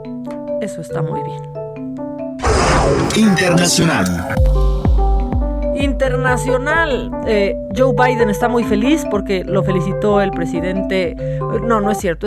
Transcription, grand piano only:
\new Staff \with { instrumentName = "Grand piano" } { \time 4/4 \key c \major \tempo 4 = 140 r8 d'8 r4. a'8 r8 a'8 | r8 d'8 r4. g'8 r8 g'8 | r8 d'8 r4. g'8 r8 g'8 | r8 d'8 r4. a'8 b'8 a'8 |
r8 d'8 r4. a'8 b'8 a'8 | r8 d'8 r4. g'8 c''8 g'8 | r8 d'8 r4. g'8 c''8 g'8 | }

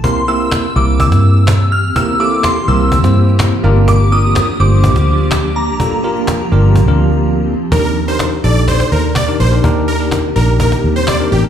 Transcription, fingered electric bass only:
\new Staff \with { instrumentName = "Fingered electric bass" } { \clef bass \time 4/4 \key ees \lydian \tempo 4 = 125 c,4. c,8. g,4.~ g,16 | c,4. c,8. g,4~ g,16 g,,8~ | g,,4. g,,8. d,4.~ d,16 | g,,4. g,,8. d,4.~ d,16 |
ees,4. bes,,4 ees,4 bes,,8 | ees,4. bes,,4 ees,4 a,,8 | }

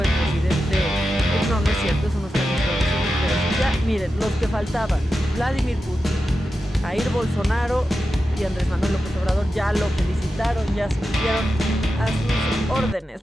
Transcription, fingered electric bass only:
\new Staff \with { instrumentName = "Fingered electric bass" } { \clef bass \time 4/4 \key d \minor \tempo 4 = 130 d,,8 d,,8 d,,8 g,,4 f,,8 d,,8 g,,8 | d,,8 r8 c,8 g,,8 f,,8 d,,8 f,,8 d,,8 | d,,8 d,,8 d,,8 d,,8 g,,8 d,,8 d,,8 d,,8 | d,,8 d,,8 d,,8 f,,8 g,,8 g,,8 f,,8 f,,8 |
d,,8 d,,8 d,,8 d,,8 g,,8 d,,8 d,,8 d,,8 | d,,8 d,,8 d,,8 d,,8 g,,8 d,,8 g,,8 g,,8 | d,,8 d,,8 d,,8 d,,8 g,,8 d,,8 d,,8 d,,8 | }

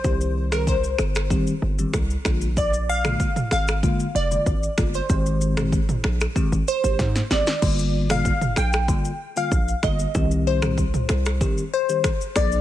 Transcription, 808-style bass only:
\new Staff \with { instrumentName = "808-style bass" } { \clef bass \time 4/4 \key c \minor \tempo 4 = 95 c,4. g,,8. r16 g,,8 c,8 bes,,8~ | bes,,4. aes,,8. r16 f,,8 aes,,8 g,,8 | aes,,4. bes,,8 r16 aes,,16 r16 aes,,16 aes,8 aes,,16 r16 | g,,4. bes,,8. r8. bes,,8 g,,8 |
c,4. c,8. r4 r16 bes,,8 | }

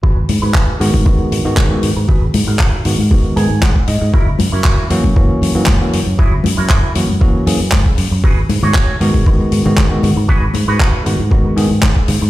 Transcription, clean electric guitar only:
\new Staff \with { instrumentName = "Clean electric guitar" } { \time 4/4 \key gis \minor \tempo 4 = 117 <fis' gis' b'>16 r8 <fis' gis' b'>8. r2 r8 | <fis' gis' b'>16 r8 <fis' gis' ais'>8. r4 gis''8 fis''8 dis''8 | <e' fis' ais'>16 r8 <e' fis' ais'>8. r2 r8 | <e' fis' gis'>16 r8 <e' fis' ais'>8. r2 r8 |
<fis' gis' b'>16 r8 <fis' gis' cis''>8. r2 r8 | <fis' gis' b'>16 r8 <fis' gis' b'>8. r2 r8 | }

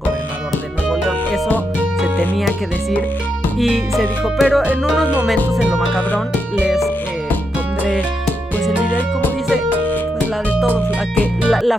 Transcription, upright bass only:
\new Staff \with { instrumentName = "Upright bass" } { \clef bass \time 4/4 \key ees \minor \tempo 4 = 124 ees,4. ees,4. ges,4~ | ges,4. des,4. aes,,4~ | aes,,4. ees,4. bes,,4~ | bes,,4. d,4. des,4~ |
des,4. f,4. ees,4~ | ees,4. bes,,4. bes,,4 | }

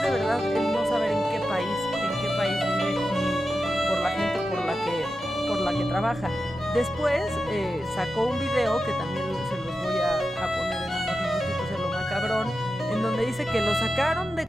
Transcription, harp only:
\new Staff \with { instrumentName = "Harp" } { \time 6/8 \key a \mixolydian \tempo 4. = 116 <g,, g,>4 <g a d'>8 <g a d'>4 <g a d'>8 | <a,, a,>4 <a b cis'>8 <a b cis'>4 <a b cis'>8 | <b,, b,>4 <fis b d'>8 <fis b d'>4 <fis b d'>8 | <e,, e,>4 <g b e'>8 <g b e'>4 <g b e'>8 |
<a,, a,>4 <a b cis'>8 <a b cis'>4 <a b cis'>8 | <d,, d,>4 <fis b d'>8 <b,, b,>4 <a b dis'>8 | \key e \major e,8 b,8 gis8 b8 e8 b8 | dis,8 b,8 fis8 b8 dis8 b8 |
fis,8 cis8 a8 cis'8 fis8 cis'8 | b,8 fis8 dis'8 fis'8 b8 fis'8 | e,8 b,8 gis8 b8 e8 b8 | fis,8 cis8 cis'8 fis'8 a8 fis'8 |
b,8 fis8 dis'8 fis'8 a8 fis'8 | e,8 b,8 gis8 b8 e8 b8 | }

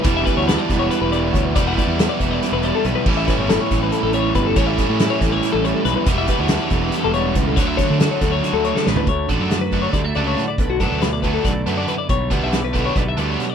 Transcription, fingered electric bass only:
\new Staff \with { instrumentName = "Fingered electric bass" } { \clef bass \time 7/8 \key d \major \tempo 4 = 140 e,,8 r16 d,8 r16 e,,8 r16 e,,8. d,8 | e,,8 r16 e,8 r16 e,,8 r16 e,,8 r16 b,,16 r16 | a,,8 r16 g,,8 r16 a,,8 r16 a,,8. g,,8 | a,,8 r16 a,8 r16 a,,8 r16 a,,8 r16 b,,16 r16 |
e,,8 r16 d,8 r16 e,,8 r16 e,,8. cis,8 | d,8 r16 d8 r16 d,8 r16 d,8 r16 a,,16 r16 | d,8 a,,16 fis,4~ fis,16 d,8 cis,8 r8 | b,,8 fis,16 d,4~ d,16 b,,8 fis,8 r8 |
b,,8 d,16 b,,4~ b,,16 b,,8 d,8 r8 | }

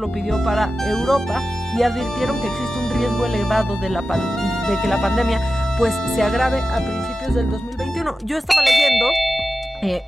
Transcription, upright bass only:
\new Staff \with { instrumentName = "Upright bass" } { \clef bass \time 4/4 \key f \major \tempo 4 = 125 f,8 c,4. f,2 | bes,,8 f,,4. bes,,2 | c,8 g,,4. c,2 | f,8 c,4. f,8 r8 c,8 r8 |
f,8 r2. r8 | }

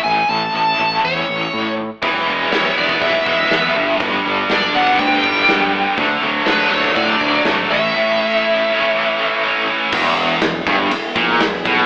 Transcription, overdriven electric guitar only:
\new Staff \with { instrumentName = "Overdriven electric guitar" } { \clef bass \time 4/4 \key a \major \tempo 4 = 121 <a, e a cis' e'>4. <a, e a cis' e'>2 r8 | <e gis b e'>2 <e gis b e'>4. <g, d g b d'>8~ | <g, d g b d'>4. <g, d g b d'>2 r8 | <d fis a d'>2 <d fis a d'>4. <a, e a cis' e'>8~ |
<a, e a cis' e'>4. <a, e a cis' e'>2 r8 | e,4 e,8 g,8 r8 ais,8 e,8 b,8 | }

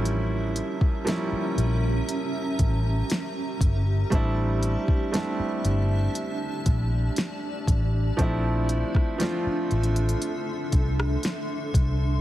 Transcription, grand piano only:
\new Staff \with { instrumentName = "Grand piano" } { \time 4/4 \key a \phrygian \tempo 4 = 59 <f g bes cis' e'>8 r8 <f g bes cis' e'>4. r4. | <g a c' d' e'>8 r8 <g a c' d' e'>4. r4. | <f a c' d' e'>8 r8 <f a c' d' f'>4. r4. | }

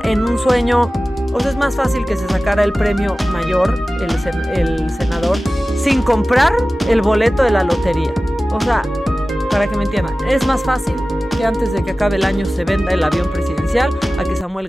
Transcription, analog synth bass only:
\new Staff \with { instrumentName = "Analog synth bass" } { \clef bass \time 4/4 \key des \lydian \tempo 4 = 133 c,8 c,8 c,8 e,8 c,8 c,8 c,8 aes,,8 | bes,,8 bes,,8 bes,,8 c,8 bes,,8 bes,,8 bes,,8 aes,,8 | bes,,8 bes,,8 bes,,8 c,8 bes,,8 bes,,8 bes,,8 c,8 | des,8 des,8 des,8 des,8 des,8 des,8 c,8 c,8 |
des,8 des,8 des,8 des,8 des,8 des,8 c,8 g,,8 | aes,,8 aes,,8 aes,,8 aes,,8 aes,,8 aes,,8 g,,8 g,,8 | aes,,8 aes,,8 aes,,8 aes,,8 aes,,8 aes,,8 g,,8 c,8 | des,8 des,8 des,8 des,8 des,8 des,8 c,8 c,8 | }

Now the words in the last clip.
en un sueño. O sea, es más fácil que se sacara el premio mayor, el, el senador, sin comprar el boleto de la lotería. O sea, para que me entiendan, es más fácil que antes de que acabe el año se venda el avión presidencial a que Samuel